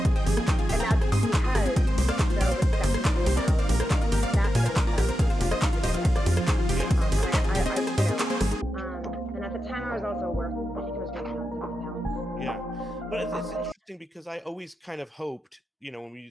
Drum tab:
RD |----------------|x-x-x-x-x-x-x-x-|x-x-x-x-x-x-x-x-|x-x-x-x-x-x-x-x-|
HH |xxoxxxoxxxoxx-ox|xxoxxxoxxxoxx-ox|xxoxxxoxxxoxx-ox|xxoxxxoxxxoxx-ox|
CP |----x-------x---|----x-------x---|----x-------x---|----x-------x---|
SD |---r-----r----r-|---r-----r-r----|---r-----r----r-|---r-----r-r----|
BD |o---o---o---o---|o---o---o---o---|o---o---o---o---|o---o---o---o---|

RD |x-x-x-x-x-x-x-x-|----------------|----------------|----------------|
HH |xxoxxxoxxxoxxxox|----------------|----------------|----------------|
CP |----x-------x---|----x-------x---|----x-------x---|----x-------x---|
SD |---r-----r----r-|----------------|----------------|----------------|
BD |o---o-----------|----------------|----------------|----------------|